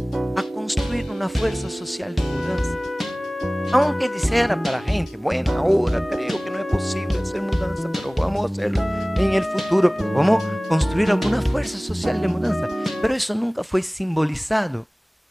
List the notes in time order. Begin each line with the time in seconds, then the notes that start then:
Already playing: B1 C#4 D#4 F#4 G#4 B4
0.12 C#4 D#4 F#4 B4, closed hi-hat
0.36 snare, closed hi-hat
0.77 F#1 C#4 B4, kick, snare, crash
1.35 C#2 B3 E4 A4, kick, snare, crash
1.43 F4
2.17 E2 C#4 D#4 F#4 G#4 B4, kick, crash
2.42 closed hi-hat
2.58 kick, closed hi-hat
2.83 muted fingered electric bass stroke, closed hi-hat
2.99 C#5, snare, closed hi-hat
3.24 closed hi-hat
3.40 F#2 C#4 D#4 F#4 B4, closed hi-hat
3.64 snare, closed hi-hat
3.81 B4, closed hi-hat
4.06 closed hi-hat
4.21 E2 C#4 D#4 F#4, kick, closed hi-hat
4.25 G#4
4.47 E3, closed hi-hat
4.64 muted fingered electric bass stroke, snare, closed hi-hat
4.88 E2, kick, closed hi-hat
5.06 closed hi-hat
5.29 F2, closed hi-hat
5.46 E2 C#4 D#4 F#4 B4, kick, closed hi-hat
5.71 closed hi-hat
5.87 D#5, kick, closed hi-hat
6.12 C#4 D#4 F#4 G#4, muted fingered electric bass stroke, closed hi-hat
6.28 snare, closed hi-hat
6.32 C#5
6.53 closed hi-hat
6.69 F#2 C#4 D#4 F#4 G#4, closed hi-hat
6.93 closed hi-hat
7.10 B4, kick, closed hi-hat
7.36 closed hi-hat
7.52 E2, kick, closed hi-hat
7.76 E3, closed hi-hat
7.94 snare, closed hi-hat
8.17 E2, kick, closed hi-hat
8.36 G2, closed hi-hat
8.59 closed hi-hat
8.75 F#2 G#3 C#4 E4 G#4 E5, kick, closed hi-hat
8.82 A3
9.00 closed hi-hat
9.16 D#5, kick, closed hi-hat
9.42 muted fingered electric bass stroke, closed hi-hat
9.57 snare, closed hi-hat
9.82 closed hi-hat
9.98 G#2 F#3 D#4 E4 A4 C#5, closed hi-hat
10.22 closed hi-hat
10.39 closed hi-hat
10.64 closed hi-hat
10.80 F#2 F#3 D#4 E4 A#4 A5, kick, closed hi-hat
11.04 F#3, snare, closed hi-hat
11.21 C2 A#3 D4 E4 F#4, snare, closed hi-hat
11.45 C2, kick, closed hi-hat
11.63 closed hi-hat
11.86 F2, closed hi-hat
12.03 E2 G#3 C#4 D#4 F#4, closed hi-hat
12.28 closed hi-hat
12.44 closed hi-hat
12.48 D#5
12.69 G#3 C#4 D#4 F#4, muted fingered electric bass stroke, closed hi-hat
12.84 snare, closed hi-hat
12.89 C#5